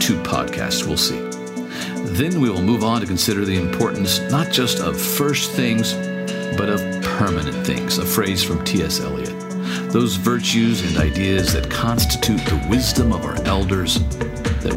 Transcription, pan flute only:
0.02 D5
0.08 B4
0.97 A4
3.54 B4
4.04 C#5
4.54 B4
5.03 A4
5.53 C#5
6.27 C#5
7.02 B4
7.27 A4
7.52 B4
7.77 A4
10.99 D5
11.98 F#5
12.37 F#5
12.72 E5
12.87 D5

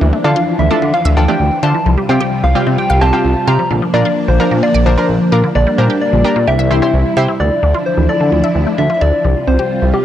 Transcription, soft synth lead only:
0.24 F5
0.59 E5
0.94 F5
1.17 G5
1.63 A5
2.09 G5
2.44 F5
2.78 G5
3.01 A5
3.48 A#5
3.94 D5
4.28 C5
4.63 D5
4.86 C5
5.32 A#4
5.55 D5
5.78 C5
6.01 D5
6.48 E5
7.40 D5
7.86 C5
8.09 D5
8.78 E5
8.94 E5
9.01 D5
9.47 C5
9.94 G4

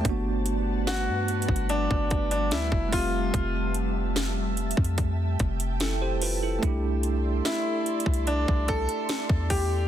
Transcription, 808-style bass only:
0.05 G1
1.08 G2
1.49 G1
1.91 G1
2.52 D2
2.72 F1
3.34 F1
4.78 F2
5.40 F1
6.63 C2
8.06 C2
8.48 C2
9.30 E2

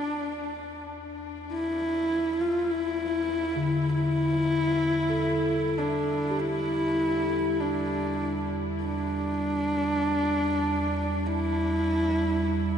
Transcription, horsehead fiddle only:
Already playing: D4
1.53 E4
2.41 F4
2.71 E4
3.94 E4
5.78 D4
6.40 E4
7.60 D4
8.84 D4
11.27 E4

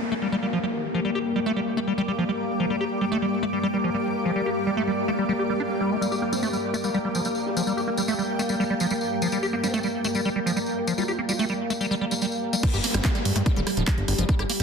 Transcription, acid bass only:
0.12 A3
0.22 G3
0.32 G3
0.43 G3
0.53 F3
0.63 G3
0.94 F3
1.05 G3
1.15 G4
1.36 G3
1.46 A3
1.56 G3
1.77 A3
1.87 G3
1.98 G3
2.08 G3
2.18 F3
2.29 G3
2.60 F3
2.70 G3
2.81 G4
3.01 G3
3.12 A3
3.22 G3
3.43 A3
3.53 G3
3.63 G3
3.74 G3
3.84 F3
3.94 G3
4.25 F3
4.36 G3
4.46 G4
4.67 G3
4.77 A3
4.87 G3
5.08 A3
5.19 G3
5.29 G3
5.39 G4
5.50 G3
5.60 D4
5.81 G3
5.91 A3
6.01 G3
6.12 G4
6.22 A#3
6.32 G3
6.43 A3
6.53 G3
6.74 A3
6.84 G3
6.94 G3
7.05 G3
7.15 F3
7.25 G3
7.56 F3
7.67 G3
7.77 G4
7.88 A#3
7.98 G3
8.08 A3
8.19 G3
8.39 A3
8.50 G3
8.60 G3
8.70 G3
8.81 F3
8.91 G3
9.22 F3
9.32 G3
9.43 G4
9.53 A#3
9.63 G3
9.74 A3
9.84 G3
10.05 A3
10.15 G3
10.25 G3
10.36 G3
10.46 F3
10.56 G3
10.87 F3
10.98 G3
11.08 G4
11.19 A#3
11.29 G3
11.39 A3
11.50 G3
11.70 A3
11.81 G3
11.91 G3
12.01 G3
12.12 G3
12.22 G3
12.53 G3
12.63 G3
12.74 G4
12.84 A#3
12.94 G3
13.05 A3
13.15 G3
13.36 A3
13.46 G3
13.56 G3
13.67 G3
13.77 F3
13.87 G3
14.18 F3
14.29 G3
14.39 G4
14.50 A#3

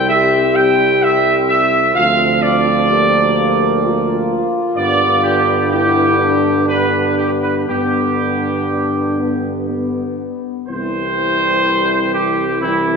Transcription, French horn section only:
0.10 G4
1.95 F4
2.88 G4
3.83 F4
5.72 E4
6.19 D4
6.68 D4
7.70 B3
8.70 D4
9.19 B3
9.69 B3
10.70 C4 E4
12.62 C4 E4

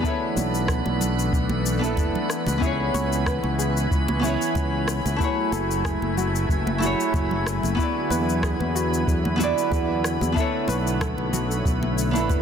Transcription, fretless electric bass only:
0.37 B1
0.87 B1
1.33 B1
1.97 F#1
2.47 C#2
2.94 C#2
3.44 C#2
3.91 C#2
4.55 C#2
5.05 C#2
5.52 F#1
6.02 F#1
6.49 F#1
7.14 F#1
7.64 F#1
8.10 E2
8.60 E2
9.07 E2
9.72 E2
10.21 E2
10.68 B1
11.18 B1
11.65 B1
12.30 F#1

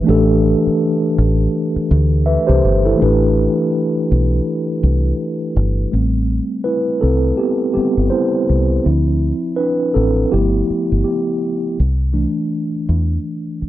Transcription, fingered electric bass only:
0.09 A1
0.67 muted fingered electric bass stroke
1.18 A1
1.76 muted fingered electric bass stroke
1.91 D2
2.49 C2
2.64 G1
3.02 A1
4.12 B1
4.83 C2
5.56 G1
5.93 A1
7.03 C2
7.76 muted fingered electric bass stroke
7.97 G1
8.49 C2
8.86 D2
9.96 A1
10.33 G1
10.70 muted fingered electric bass stroke
10.92 G1
11.80 C2
12.89 E2
13.62 muted fingered electric bass stroke

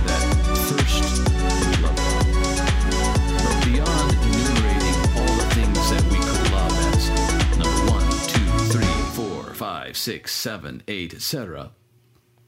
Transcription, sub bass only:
0.08 B1
0.44 B1
0.91 B1
1.26 A1
1.62 A1
1.97 A1
2.33 A1
2.56 A1
2.92 A1
3.15 A1
3.51 A1
3.86 A1
4.22 A1
4.45 A1
4.81 A1
5.04 A1
5.40 A1
5.75 A1
6.10 A1
6.34 A1
6.70 A1
6.93 A1
7.29 A1
7.64 A1
8.00 A1
8.47 A2
8.82 F#1

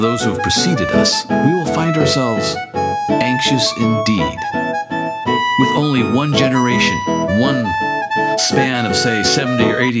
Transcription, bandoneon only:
0.03 E5
0.20 F#5
0.39 G#5
0.58 F#5
0.76 D5
1.12 A5
1.30 G#5
1.67 F#5
1.85 E5
2.56 F#5
2.76 G#5
3.11 A5
3.66 C#6
3.71 D6
3.79 C#6
4.20 B5
4.38 A5
4.43 G#5
4.52 A5
4.73 G#5
4.91 A5
5.27 B5
5.83 D#6
6.36 C#6
6.55 B5
7.28 D5
7.65 A5
8.01 G#5
8.10 A5
8.38 F#5
8.56 G#5
8.73 F#5
9.45 D#5
9.82 B5

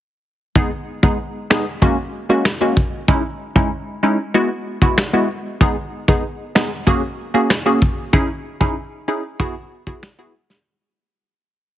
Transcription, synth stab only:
0.55 G#3 B3 D#4 G#4
1.03 G#3 B3 D#4 G#4
1.50 G#3 B3 D#4 G#4
1.82 G#3 A#3 C#4 F#4
2.29 G#3 A#3 C#4 F#4
2.61 G#3 A#3 C#4 F#4
3.08 G#3 C#4 D#4 E4
3.56 G#3 C#4 D#4 E4
4.03 G#3 C#4 D#4 E4
4.34 G#3 B3 E4 F#4
4.82 G#3 B3 E4 F#4
5.13 G#3 B3 E4 F#4
5.61 G#3 B3 D#4 G#4
6.08 G#3 B3 D#4 G#4
6.55 G#3 B3 D#4 G#4
6.87 A#3 C#4 F#4 G#4
7.34 A#3 C#4 F#4 G#4
7.66 A#3 C#4 F#4 G#4
8.13 C#4 D#4 E4 G#4
8.61 C#4 D#4 E4 G#4
9.08 C#4 D#4 E4 G#4
9.40 B3 E4 F#4 G#4
9.87 B3 E4 F#4 G#4
10.19 B3 E4 F#4 G#4

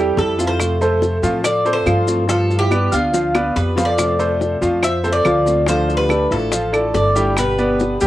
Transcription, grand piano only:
Already playing: G3 G4 A4
0.38 F4 F5
0.81 A3 A4 C5
1.23 F3 F4 F5
1.65 A3 A4 C5
1.86 F3 F4 F5
2.29 F3 F4 F5
2.71 B3 B4 D5
3.13 F3 F4 F5
3.35 B3 B4 D5
3.77 F3 F4 F5
4.19 A3 A4 C5
4.61 F3 F4 F5
5.04 A3 A4 C5
5.25 F3 F4 F5
5.67 F3 F5
6.10 A3 A4 D5
6.52 F3 F4 F5
6.73 A3 A4 D5
7.15 G3 G4 G5
7.58 B3 B4 D5
8.01 G3 G4 G5

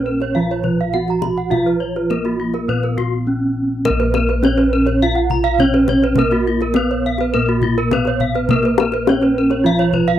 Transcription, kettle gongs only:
Already playing: A#4
0.36 F3
0.95 B3
1.53 F4
2.10 B3
2.68 A#2
3.27 B3
3.85 A#4
3.90 A#1
4.43 B3
5.60 B3
6.18 A#4
6.76 B3
7.35 A#2
7.93 B3
8.51 A#4
9.09 B3
9.66 F3

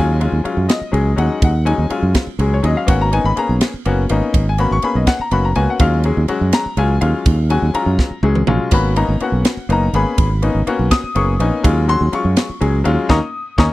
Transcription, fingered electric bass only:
Already playing: D#2
0.32 D#2
0.45 muted fingered electric bass stroke
0.57 F#2
0.81 muted fingered electric bass stroke
0.93 C#2
1.18 D#2
1.42 D#2
1.78 D#2
1.90 muted fingered electric bass stroke
2.02 F#2
2.27 muted fingered electric bass stroke
2.39 C#2
2.64 D#2
2.88 G#1
3.24 G#1
3.37 muted fingered electric bass stroke
3.49 B1
3.74 muted fingered electric bass stroke
3.86 F#1
4.10 G#1
4.34 G#1
4.71 G#1
4.83 muted fingered electric bass stroke
4.95 B1
5.19 muted fingered electric bass stroke
5.32 F#1
5.56 C#2
5.80 D#2
6.17 D#2
6.29 muted fingered electric bass stroke
6.41 F#2
6.66 muted fingered electric bass stroke
6.77 C#2
7.02 D#2
7.26 D#2
7.62 D#2
7.74 muted fingered electric bass stroke
7.86 F#2
8.11 muted fingered electric bass stroke
8.23 C#2
8.47 A#1
8.72 G#1
9.08 G#1
9.21 muted fingered electric bass stroke
9.32 B1
9.57 muted fingered electric bass stroke
9.69 F#1
9.93 G#1
10.18 G#1
10.55 G#1
10.67 muted fingered electric bass stroke
10.79 B1
11.04 muted fingered electric bass stroke
11.16 F#1
11.39 A#1
11.64 D#2
12.01 D#2
12.13 muted fingered electric bass stroke
12.25 F#2
12.50 muted fingered electric bass stroke
12.61 C#2
12.86 D#2
13.10 D#2
13.58 D#2

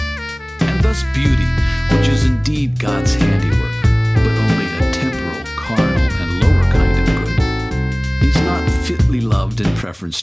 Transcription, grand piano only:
1.89 C4 D4 G#4 B4
2.86 C4 D4 G#4 C5
4.15 C4 E4 G4 A4
4.80 C4 E4 G4 C5
5.77 C4 E4 G4 C5
6.73 C4 D#4 F#4 A4
7.38 C4 D#4 F#4 A4
8.35 C4 D#4 F#4 A4

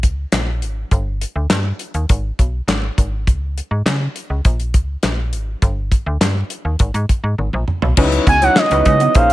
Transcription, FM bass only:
0.03 C#2
0.33 A#1
0.62 G#1
0.91 G1
1.36 D2
1.50 G2
1.94 D#2
2.10 G#1
2.39 B1
2.68 G#1
2.98 G#1
3.28 C#2
3.71 G#2
3.86 C#3
4.30 C#2
4.45 A#1
4.74 C#2
5.03 A#1
5.33 G#1
5.62 G1
6.06 D2
6.21 G2
6.65 D#2
6.80 G#1
6.94 G#2
7.24 G#2
7.38 G#1
7.54 A#1
7.83 B1
7.97 C#2
8.27 C#2
8.71 C#2
8.86 C#3
9.15 A#1

